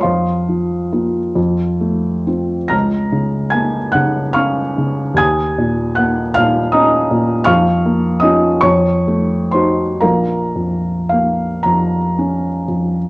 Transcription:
0.00 1.32 F2 soft
0.00 2.24 C5 soft
0.00 2.24 F5 medium
0.00 2.27 C6 medium
0.48 1.19 F3 soft
0.92 1.32 A#3 soft
0.92 1.33 F4 soft
1.35 2.68 F2 medium
1.81 2.55 A3 soft
2.27 2.68 C4 soft
2.27 2.68 F4 soft
2.68 5.14 C#2 soft
2.68 3.49 A#5 medium
2.68 3.49 F6 medium
2.68 3.52 A#6 medium
3.12 3.79 C#3 soft
3.50 4.20 A#3 soft
3.50 3.92 G#5 soft
3.50 3.94 G#6 medium
3.92 4.62 C#3 soft
3.92 4.33 F#5 medium
3.92 4.35 F#6 medium
4.33 5.03 C#4 soft
4.33 5.14 F5 medium
4.33 5.14 C#6 medium
4.33 5.17 F6 medium
4.78 5.19 C#3 soft
5.14 7.41 D#2 medium
5.14 5.93 G#5 medium
5.14 5.93 D#6 medium
5.14 5.97 G#6 medium
5.58 6.20 A#2 soft
5.95 6.59 A#3 soft
5.95 6.33 F#5 soft
5.95 6.35 F#6 medium
6.34 6.96 A#2 medium
6.34 6.70 F5 medium
6.34 6.73 F6 loud
6.72 7.33 C#4 soft
6.72 7.43 D#5 medium
6.72 7.43 A#5 medium
6.72 7.47 D#6 medium
7.11 7.48 A#2 soft
7.44 8.60 F2 medium
7.44 8.18 F5 medium
7.44 8.18 C#6 medium
7.44 8.21 F6 medium
7.86 8.47 A#3 soft
8.20 8.59 C#4 soft
8.20 8.60 F4 medium
8.20 8.59 D#5 medium
8.20 8.62 D#6 medium
8.61 9.98 F2 medium
8.61 9.48 C#5 medium
8.61 9.52 C#6 medium
9.07 9.82 A3 soft
9.51 9.99 D#4 soft
9.51 9.99 F#4 soft
9.51 9.98 C5 medium
9.51 10.01 C6 medium
10.01 13.10 A#1 medium
10.01 12.64 A#4 soft
10.01 11.08 F5 soft
10.01 11.61 A#5 medium
10.56 11.45 F2 soft
11.09 11.98 A#3 soft
11.09 11.65 F5 medium
11.63 12.48 F2 soft
11.63 13.10 A#5 medium
12.19 12.97 C#4 soft
12.68 13.10 F2 soft

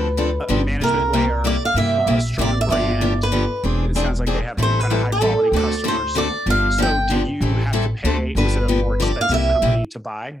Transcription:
0.00 0.37 D2 medium
0.00 0.65 B4 medium
0.17 0.29 D3 medium
0.17 0.29 F3 medium
0.17 0.29 C4 medium
0.17 0.29 D4 medium
0.17 0.29 A4 medium
0.48 0.74 G1 medium
0.48 0.60 D3 medium
0.48 0.60 F3 medium
0.48 0.60 B3 medium
0.48 0.61 D4 medium
0.48 0.61 G4 medium
0.80 1.56 C2 medium
0.80 1.01 C3 medium
0.80 1.01 G3 medium
0.80 1.01 A#3 medium
0.80 1.02 E4 medium
0.80 1.01 G4 medium
0.80 1.41 A#4 medium
1.13 1.24 C3 medium
1.13 1.24 G3 medium
1.13 1.24 A#3 medium
1.13 1.24 E4 medium
1.13 1.24 G4 medium
1.44 1.55 C3 medium
1.44 1.55 G3 medium
1.44 1.55 A#3 loud
1.44 1.55 E4 medium
1.44 1.56 G4 loud
1.44 1.65 D5 medium
1.65 1.76 F5 medium
1.74 2.00 G2 medium
1.74 1.96 C3 medium
1.74 1.96 G3 medium
1.74 1.96 A#3 medium
1.74 1.96 E4 medium
1.74 1.96 G4 medium
1.74 2.35 E5 medium
2.06 2.33 A#1 medium
2.06 2.18 C3 medium
2.06 2.18 G3 medium
2.06 2.18 A#3 medium
2.06 2.18 E4 medium
2.06 2.18 G4 medium
2.37 2.64 A1 medium
2.37 2.49 C3 medium
2.37 2.49 G3 medium
2.37 2.50 A#3 medium
2.37 2.50 E4 medium
2.37 2.50 G4 medium
2.37 2.58 D5 medium
2.61 2.72 E5 medium
2.69 3.44 G1 medium
2.69 2.90 D3 medium
2.69 2.90 F3 medium
2.69 2.90 B3 medium
2.69 2.90 D4 medium
2.69 2.91 G4 medium
2.69 3.18 D5 medium
3.01 3.12 D3 medium
3.01 3.12 F3 medium
3.01 3.12 B3 medium
3.01 3.13 D4 medium
3.01 3.12 G4 medium
3.23 3.63 B4 medium
3.32 3.43 D3 medium
3.32 3.43 F3 medium
3.32 3.43 B3 loud
3.32 3.43 D4 medium
3.32 3.44 G4 medium
3.63 4.39 E1 medium
3.63 3.84 E3 medium
3.63 3.84 C4 medium
3.63 3.84 D4 medium
3.63 3.85 G#4 medium
3.63 3.85 D5 medium
3.96 4.07 E3 medium
3.96 4.07 C4 medium
3.96 4.07 D4 medium
3.96 4.07 G#4 medium
3.96 4.07 D5 medium
4.27 4.38 E3 medium
4.27 4.38 C4 medium
4.27 4.38 D4 medium
4.27 4.38 G#4 medium
4.27 4.38 D5 medium
4.57 5.33 A1 medium
4.57 4.78 E3 medium
4.57 4.78 G3 medium
4.57 4.79 C4 medium
4.57 4.79 E4 medium
4.57 4.79 A4 medium
4.62 4.81 C5 medium
4.81 5.11 B4 medium
4.90 5.01 E3 medium
4.90 5.01 G3 medium
4.90 5.01 C4 medium
4.90 5.01 E4 medium
4.90 5.01 A4 medium
5.12 5.56 A4 medium
5.21 5.32 E3 medium
5.21 5.32 G3 medium
5.21 5.32 C4 medium
5.21 5.32 E4 medium
5.21 5.33 A4 medium
5.52 6.28 D2 medium
5.52 5.73 D3 medium
5.52 5.73 A3 medium
5.52 5.73 C4 medium
5.52 5.73 F#4 medium
5.52 5.73 A4 medium
5.56 5.84 D5 medium
5.84 5.95 D3 medium
5.84 5.95 A3 medium
5.84 5.95 C4 medium
5.84 5.95 F#4 medium
5.84 5.96 A4 medium
5.88 6.16 C5 medium
6.15 6.26 D3 medium
6.15 6.26 A3 medium
6.15 6.27 C4 medium
6.15 6.27 F#4 medium
6.15 6.27 A4 medium
6.15 6.46 D5 medium
6.46 7.22 G1 medium
6.46 6.67 D3 medium
6.46 6.67 F3 medium
6.46 6.67 B3 medium
6.46 6.67 D4 medium
6.46 6.67 G4 medium
6.50 6.78 F5 loud
6.78 6.89 D3 medium
6.78 6.89 F3 medium
6.78 6.89 B3 medium
6.78 6.90 D4 medium
6.78 6.90 G4 medium
6.82 7.10 G5 medium
7.10 7.21 D3 medium
7.10 7.21 F3 medium
7.10 7.21 B3 medium
7.10 7.21 D4 medium
7.10 7.22 G4 medium
7.40 7.91 A1 medium
7.40 7.62 E3 medium
7.40 7.62 G3 medium
7.40 7.62 C4 medium
7.40 7.62 E4 medium
7.40 7.62 A4 medium
7.73 7.84 E3 medium
7.73 7.84 G3 medium
7.73 7.84 C4 medium
7.73 7.84 E4 medium
7.73 7.84 A4 medium
8.04 8.29 D2 medium
8.04 8.16 D3 medium
8.04 8.16 A3 medium
8.04 8.16 C4 medium
8.04 8.16 F#4 medium
8.04 8.16 A4 medium
8.35 9.11 G1 medium
8.35 8.56 D3 medium
8.35 8.57 F3 medium
8.35 8.57 B3 medium
8.35 8.57 D4 medium
8.35 8.57 G4 medium
8.35 9.02 B4 medium
8.68 8.79 D3 medium
8.68 8.79 F3 medium
8.68 8.79 B3 medium
8.68 8.79 D4 medium
8.68 8.79 G4 loud
9.00 9.10 D3 medium
9.00 9.10 F3 medium
9.00 9.11 B3 medium
9.00 9.11 D4 medium
9.00 9.11 G4 medium
9.00 9.20 D5 medium
9.21 9.32 F5 medium
9.29 9.55 C2 medium
9.29 9.51 C3 medium
9.29 9.51 G3 medium
9.29 9.51 A#3 medium
9.29 9.51 E4 medium
9.29 9.51 G4 medium
9.34 9.85 E5 medium
9.62 9.85 A#1 medium
9.62 9.73 C3 medium
9.62 9.73 G3 medium
9.62 9.73 A#3 medium
9.62 9.73 E4 medium
9.62 9.73 G4 medium

